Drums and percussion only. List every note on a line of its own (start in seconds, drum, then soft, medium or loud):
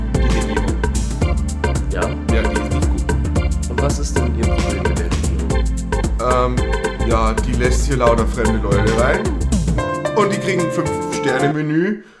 0.15 kick loud
0.15 high bongo medium
0.15 low conga medium
0.15 shaker medium
0.30 snare medium
0.30 shaker medium
0.41 high bongo medium
0.41 low bongo medium
0.41 shaker medium
0.57 cross-stick loud
0.57 shaker medium
0.68 kick loud
0.68 high bongo medium
0.68 shaker medium
0.84 cross-stick medium
0.84 shaker medium
0.95 open hi-hat medium
0.95 low conga medium
0.95 shaker loud
1.10 low bongo medium
1.10 shaker medium
1.21 kick loud
1.21 low conga medium
1.21 shaker medium
1.37 shaker soft
1.49 shaker medium
1.64 cross-stick loud
1.64 shaker medium
1.75 kick medium
1.75 high bongo medium
1.75 shaker medium
1.91 shaker medium
2.02 cross-stick medium
2.02 shaker loud
2.29 kick loud
2.29 high bongo medium
2.29 low conga medium
2.29 shaker medium
2.44 cross-stick medium
2.44 shaker medium
2.55 cross-stick loud
2.55 high bongo medium
2.55 low bongo medium
2.55 shaker medium
2.71 shaker medium
2.82 kick loud
2.82 high bongo medium
2.82 shaker medium
2.98 shaker medium
3.09 cross-stick medium
3.09 low conga medium
3.09 shaker loud
3.25 low bongo medium
3.25 shaker soft
3.35 kick loud
3.35 low conga medium
3.35 shaker medium
3.51 shaker medium
3.63 shaker medium
3.78 cross-stick loud
3.78 shaker medium
3.89 kick loud
3.89 high bongo medium
3.89 shaker medium
4.05 shaker medium
4.16 cross-stick medium
4.16 shaker medium
4.43 kick loud
4.43 high bongo medium
4.43 low conga medium
4.43 shaker medium
4.58 snare medium
4.58 shaker medium
4.70 high bongo soft
4.70 low bongo medium
4.70 shaker medium
4.85 cross-stick loud
4.85 shaker medium
4.96 kick loud
4.96 high bongo medium
4.96 shaker medium
5.12 snare medium
5.12 shaker medium
5.24 low conga medium
5.24 shaker loud
5.39 low bongo medium
5.39 shaker medium
5.50 kick loud
5.50 low conga medium
5.50 shaker medium
5.66 shaker medium
5.77 shaker medium
5.92 cross-stick medium
5.92 shaker medium
6.04 kick medium
6.04 high bongo medium
6.04 shaker medium
6.19 shaker medium
6.31 cross-stick medium
6.31 shaker loud
6.57 kick loud
6.57 high bongo medium
6.57 low conga medium
6.57 shaker medium
6.73 cross-stick loud
6.73 shaker medium
6.84 cross-stick loud
6.84 high bongo medium
6.84 low bongo medium
6.84 shaker medium
7.00 shaker medium
7.11 kick loud
7.11 high bongo medium
7.11 shaker medium
7.27 shaker medium
7.38 cross-stick medium
7.38 low conga medium
7.38 shaker loud
7.53 low bongo medium
7.53 shaker medium
7.64 kick loud
7.64 low conga medium
7.64 shaker medium
7.80 low bongo medium
7.80 shaker medium
7.92 shaker medium
8.07 cross-stick loud
8.07 low bongo medium
8.07 shaker medium
8.18 kick loud
8.18 high bongo medium
8.18 shaker medium
8.34 shaker medium
8.45 cross-stick medium
8.45 shaker loud
8.72 kick loud
8.72 high bongo medium
8.72 low conga medium
8.72 shaker medium
8.87 snare medium
8.87 shaker medium
8.98 high bongo medium
8.98 low bongo medium
8.98 shaker medium
9.14 cross-stick medium
9.14 shaker medium
9.25 kick loud
9.25 high tom medium
9.25 high bongo medium
9.25 shaker medium
9.41 shaker medium
9.52 mid tom medium
9.52 open hi-hat medium
9.52 low conga medium
9.52 shaker loud
9.68 floor tom loud
9.68 low bongo medium
9.68 shaker medium
9.78 low conga medium
9.78 shaker medium
9.94 low bongo soft
9.94 shaker soft
10.06 shaker medium
10.21 low bongo medium
10.21 shaker soft
10.32 high bongo medium
10.32 shaker medium
10.48 shaker soft
10.59 shaker medium
10.86 low conga medium
10.86 shaker medium
11.01 shaker soft
11.13 high bongo soft
11.13 low bongo medium
11.13 shaker medium
11.28 shaker soft
11.39 high bongo medium
11.39 shaker medium